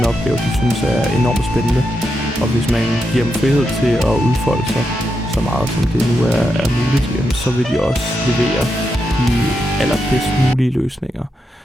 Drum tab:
CC |----------------|----------------|------------x---|x---------------|
RD |x-x-x-x-x-x-x-x-|x-x-x-x-x-x-x-x-|x-x-x-x-x-x-----|----------------|
HH |----------------|----------------|----------------|----o---o---o---|
SD |----o-------o---|----o-------o---|----o-----------|----o------oo---|
BD |o--o----o-o-----|o-------o-o-----|o--o----o-o-o---|o-----ooo-------|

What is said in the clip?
en opgave, de synes er enormt spændende. Og hvis man giver dem frihed til at udfolde sig så meget, som det nu er, er muligt, jamen, så vil de også levere de allerbedst mulige løsninger.